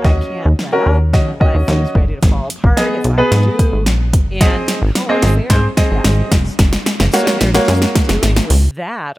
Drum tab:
HH |----------------|x-x-x-x-x-x-x-x-|x-x-x-x-x-x-x-x-|x-x-x-x-x-x-x-o-|
SD |o---o---o---o---|o---o---o---o---|o-o-o-o-o-o-o-o-|oooooooooooooo--|
BD |o-------o-o---o-|o--o------o---o-|o-------o-o---o-|o---------o-----|